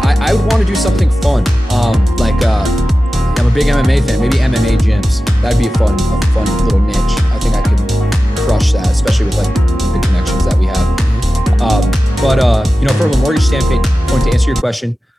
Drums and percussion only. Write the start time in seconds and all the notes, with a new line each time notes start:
0.03 kick, closed hi-hat
0.16 closed hi-hat
0.27 open hi-hat
0.51 kick, clap, closed hi-hat
0.75 open hi-hat
0.87 closed hi-hat
0.99 kick, closed hi-hat
1.22 kick, open hi-hat
1.46 kick, clap, closed hi-hat
1.70 open hi-hat
1.83 closed hi-hat
1.94 kick, closed hi-hat
2.07 closed hi-hat
2.18 open hi-hat
2.42 kick, clap, closed hi-hat
2.65 open hi-hat
2.78 closed hi-hat
2.89 kick, closed hi-hat
3.13 open hi-hat
3.37 kick, clap, closed hi-hat
3.61 open hi-hat
3.73 closed hi-hat
3.85 kick, closed hi-hat
3.97 closed hi-hat
4.08 open hi-hat
4.32 kick, clap, closed hi-hat
4.56 open hi-hat
4.68 closed hi-hat
4.80 kick, closed hi-hat
5.03 kick, open hi-hat
5.27 kick, clap, closed hi-hat
5.51 open hi-hat
5.64 closed hi-hat
5.75 kick, closed hi-hat
5.87 closed hi-hat
5.99 open hi-hat
6.22 kick, clap, closed hi-hat
6.46 open hi-hat
6.59 closed hi-hat
6.70 kick, closed hi-hat
6.94 open hi-hat
7.18 kick, clap, closed hi-hat
7.41 open hi-hat
7.54 closed hi-hat
7.65 kick, closed hi-hat
7.78 closed hi-hat
7.89 open hi-hat
8.13 kick, clap, closed hi-hat
8.37 open hi-hat
8.49 closed hi-hat
8.60 kick, closed hi-hat
8.84 kick, open hi-hat
9.08 kick, clap, closed hi-hat
9.32 open hi-hat
9.44 closed hi-hat
9.56 kick, closed hi-hat
9.68 closed hi-hat
9.80 open hi-hat
10.03 kick, clap, closed hi-hat
10.27 open hi-hat
10.40 closed hi-hat
10.51 kick, closed hi-hat
10.75 open hi-hat
10.99 kick, clap, closed hi-hat
11.22 open hi-hat
11.35 closed hi-hat
11.46 kick, closed hi-hat
11.59 closed hi-hat
11.70 open hi-hat
11.82 closed hi-hat
11.94 kick, clap, closed hi-hat
12.06 closed hi-hat
12.17 open hi-hat
12.30 closed hi-hat
12.41 kick, closed hi-hat
12.54 closed hi-hat
12.65 kick, open hi-hat
12.89 clap, closed hi-hat
13.02 closed hi-hat
13.13 open hi-hat
13.25 closed hi-hat
13.37 kick, closed hi-hat
13.49 closed hi-hat
13.61 open hi-hat
13.84 kick, clap, closed hi-hat
14.08 open hi-hat
14.21 closed hi-hat
14.32 kick, closed hi-hat
14.56 open hi-hat